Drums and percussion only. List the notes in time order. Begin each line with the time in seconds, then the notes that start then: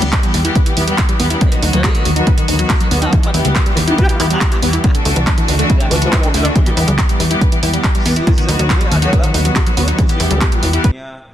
0.02 closed hi-hat
0.13 kick, clap, closed hi-hat
0.23 closed hi-hat
0.34 open hi-hat
0.45 closed hi-hat
0.55 kick, closed hi-hat
0.66 closed hi-hat
0.77 open hi-hat
0.88 closed hi-hat
0.98 kick, clap, closed hi-hat
1.09 closed hi-hat
1.20 open hi-hat
1.30 closed hi-hat
1.41 kick, closed hi-hat
1.52 closed hi-hat
1.62 open hi-hat
1.73 closed hi-hat
1.84 kick, clap, closed hi-hat
1.95 closed hi-hat
2.05 open hi-hat
2.16 closed hi-hat
2.27 kick, closed hi-hat
2.38 closed hi-hat
2.48 open hi-hat
2.59 closed hi-hat
2.70 kick, clap, closed hi-hat
2.80 closed hi-hat
2.91 open hi-hat
3.02 closed hi-hat
3.13 kick, closed hi-hat
3.23 closed hi-hat
3.34 open hi-hat
3.45 closed hi-hat
3.56 kick, clap, closed hi-hat
3.66 closed hi-hat
3.77 open hi-hat
3.88 closed hi-hat
3.98 kick, closed hi-hat
4.09 closed hi-hat
4.20 open hi-hat
4.30 closed hi-hat
4.41 kick, clap, closed hi-hat
4.52 closed hi-hat
4.62 open hi-hat
4.73 closed hi-hat
4.84 kick, closed hi-hat
4.95 closed hi-hat
5.05 open hi-hat
5.16 closed hi-hat
5.27 kick, clap, closed hi-hat
5.38 closed hi-hat
5.48 open hi-hat
5.59 closed hi-hat
5.70 kick, closed hi-hat
5.80 closed hi-hat
5.91 open hi-hat
6.02 closed hi-hat
6.13 kick, clap, closed hi-hat
6.23 closed hi-hat
6.34 open hi-hat
6.45 closed hi-hat
6.56 kick, closed hi-hat
6.66 closed hi-hat
6.77 open hi-hat
6.88 closed hi-hat
6.98 kick, clap, closed hi-hat
7.09 closed hi-hat
7.20 open hi-hat
7.31 closed hi-hat
7.41 kick, closed hi-hat
7.52 closed hi-hat
7.63 open hi-hat
7.74 closed hi-hat
7.84 kick, clap, closed hi-hat
7.95 closed hi-hat
8.06 open hi-hat
8.16 closed hi-hat
8.27 kick, closed hi-hat
8.38 closed hi-hat
8.49 open hi-hat
8.59 closed hi-hat
8.70 kick, clap, closed hi-hat
8.81 closed hi-hat
8.92 open hi-hat
9.02 closed hi-hat
9.13 kick, closed hi-hat
9.24 closed hi-hat
9.34 open hi-hat
9.45 closed hi-hat
9.56 kick, clap, closed hi-hat
9.66 closed hi-hat
9.77 open hi-hat
9.88 closed hi-hat
9.99 kick, closed hi-hat
10.09 closed hi-hat
10.20 open hi-hat
10.31 closed hi-hat
10.41 kick, clap, closed hi-hat
10.52 closed hi-hat
10.63 open hi-hat
10.73 closed hi-hat
10.84 kick, closed hi-hat